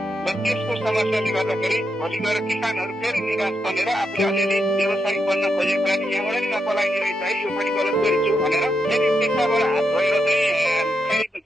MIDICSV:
0, 0, Header, 1, 4, 480
1, 0, Start_track
1, 0, Tempo, 928793
1, 167, Time_signature, 4, 2, 24, 8
1, 1131, Tempo, 1003344
1, 2091, Tempo, 955414
1, 3051, Tempo, 918836
1, 4971, Tempo, 888889
1, 5752, End_track
2, 0, Start_track
2, 0, Title_t, "Fiddle"
2, 0, Program_c, 0, 110
2, 0, Note_on_c, 0, 67, 68
2, 140, Note_on_c, 0, 76, 61
2, 147, Note_off_c, 0, 67, 0
2, 178, Note_on_c, 0, 74, 76
2, 186, Note_off_c, 0, 76, 0
2, 417, Note_on_c, 0, 72, 66
2, 425, Note_off_c, 0, 74, 0
2, 661, Note_on_c, 0, 71, 65
2, 668, Note_off_c, 0, 72, 0
2, 962, Note_on_c, 0, 72, 53
2, 969, Note_off_c, 0, 71, 0
2, 996, Note_on_c, 0, 71, 53
2, 1004, Note_off_c, 0, 72, 0
2, 1038, Note_on_c, 0, 69, 57
2, 1046, Note_off_c, 0, 71, 0
2, 1077, Note_on_c, 0, 71, 53
2, 1085, Note_off_c, 0, 69, 0
2, 1128, Note_off_c, 0, 71, 0
2, 1141, Note_on_c, 0, 69, 53
2, 1555, Note_off_c, 0, 69, 0
2, 1570, Note_on_c, 0, 74, 51
2, 1599, Note_on_c, 0, 72, 58
2, 1606, Note_off_c, 0, 74, 0
2, 1837, Note_on_c, 0, 76, 68
2, 1844, Note_off_c, 0, 72, 0
2, 2079, Note_on_c, 0, 74, 82
2, 2087, Note_off_c, 0, 76, 0
2, 2560, Note_off_c, 0, 74, 0
2, 2563, Note_on_c, 0, 74, 75
2, 3012, Note_on_c, 0, 72, 55
2, 3019, Note_off_c, 0, 74, 0
2, 3033, Note_on_c, 0, 71, 72
2, 3041, Note_off_c, 0, 72, 0
2, 3286, Note_on_c, 0, 74, 80
2, 3293, Note_off_c, 0, 71, 0
2, 3525, Note_on_c, 0, 69, 78
2, 3533, Note_off_c, 0, 74, 0
2, 3758, Note_off_c, 0, 69, 0
2, 3762, Note_on_c, 0, 71, 79
2, 4004, Note_on_c, 0, 72, 86
2, 4012, Note_off_c, 0, 71, 0
2, 4236, Note_off_c, 0, 72, 0
2, 4239, Note_on_c, 0, 72, 77
2, 4483, Note_on_c, 0, 74, 91
2, 4490, Note_off_c, 0, 72, 0
2, 4706, Note_off_c, 0, 74, 0
2, 4709, Note_on_c, 0, 72, 87
2, 4758, Note_on_c, 0, 74, 71
2, 4766, Note_off_c, 0, 72, 0
2, 4784, Note_on_c, 0, 72, 87
2, 4792, Note_off_c, 0, 74, 0
2, 4950, Note_off_c, 0, 72, 0
2, 4953, Note_on_c, 0, 74, 93
2, 5440, Note_on_c, 0, 72, 92
2, 5448, Note_off_c, 0, 74, 0
2, 5679, Note_on_c, 0, 76, 98
2, 5687, Note_off_c, 0, 72, 0
2, 5752, Note_off_c, 0, 76, 0
2, 5752, End_track
3, 0, Start_track
3, 0, Title_t, "Tine electric piano"
3, 0, Program_c, 1, 4
3, 2088, Note_on_c, 1, 67, 65
3, 3991, Note_off_c, 1, 67, 0
3, 4003, Note_on_c, 1, 69, 87
3, 5752, Note_off_c, 1, 69, 0
3, 5752, End_track
4, 0, Start_track
4, 0, Title_t, "Steel-string acoustic guitar"
4, 0, Program_c, 2, 25
4, 0, Note_on_c, 2, 40, 70
4, 0, Note_on_c, 2, 55, 47
4, 0, Note_on_c, 2, 59, 43
4, 0, Note_on_c, 2, 62, 57
4, 164, Note_off_c, 2, 40, 0
4, 174, Note_on_c, 2, 45, 67
4, 214, Note_off_c, 2, 59, 0
4, 215, Note_off_c, 2, 55, 0
4, 218, Note_off_c, 2, 62, 0
4, 412, Note_on_c, 2, 57, 51
4, 642, Note_off_c, 2, 57, 0
4, 649, Note_on_c, 2, 57, 47
4, 651, Note_on_c, 2, 60, 46
4, 655, Note_on_c, 2, 64, 47
4, 1126, Note_off_c, 2, 57, 0
4, 1128, Note_off_c, 2, 60, 0
4, 1131, Note_off_c, 2, 64, 0
4, 1132, Note_on_c, 2, 57, 40
4, 1135, Note_on_c, 2, 60, 41
4, 1137, Note_on_c, 2, 64, 46
4, 1590, Note_off_c, 2, 57, 0
4, 1595, Note_off_c, 2, 60, 0
4, 1595, Note_on_c, 2, 57, 40
4, 1600, Note_off_c, 2, 64, 0
4, 1600, Note_on_c, 2, 60, 39
4, 1606, Note_on_c, 2, 64, 42
4, 1842, Note_off_c, 2, 60, 0
4, 1847, Note_on_c, 2, 60, 36
4, 2081, Note_on_c, 2, 55, 62
4, 2083, Note_off_c, 2, 64, 0
4, 2085, Note_on_c, 2, 67, 51
4, 2095, Note_off_c, 2, 45, 0
4, 2136, Note_off_c, 2, 57, 0
4, 2140, Note_off_c, 2, 60, 0
4, 2339, Note_on_c, 2, 59, 48
4, 2577, Note_on_c, 2, 62, 49
4, 2807, Note_off_c, 2, 59, 0
4, 2813, Note_on_c, 2, 59, 48
4, 3774, Note_off_c, 2, 62, 0
4, 3776, Note_on_c, 2, 62, 52
4, 4008, Note_off_c, 2, 55, 0
4, 4010, Note_off_c, 2, 67, 0
4, 4016, Note_on_c, 2, 38, 75
4, 4019, Note_on_c, 2, 65, 60
4, 4059, Note_off_c, 2, 59, 0
4, 4248, Note_on_c, 2, 60, 57
4, 4264, Note_off_c, 2, 62, 0
4, 4494, Note_on_c, 2, 57, 52
4, 4735, Note_off_c, 2, 60, 0
4, 4740, Note_on_c, 2, 60, 58
4, 5688, Note_off_c, 2, 57, 0
4, 5694, Note_on_c, 2, 57, 61
4, 5752, Note_off_c, 2, 38, 0
4, 5752, Note_off_c, 2, 57, 0
4, 5752, Note_off_c, 2, 60, 0
4, 5752, Note_off_c, 2, 65, 0
4, 5752, End_track
0, 0, End_of_file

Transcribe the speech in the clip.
र त्यसको समस्याले गर्दाखेरि भोलि गएर किसानहरू फेरि निराश बनेर आफूले अलिअलि व्यावसायिक बन्न खोजेको होइन। यहाँबाट नि नपलाइने रहेछ है यो पनि गलत गरिछु भनेर। फेरि पेसाबाट हात धोएर चाहिँ फेरि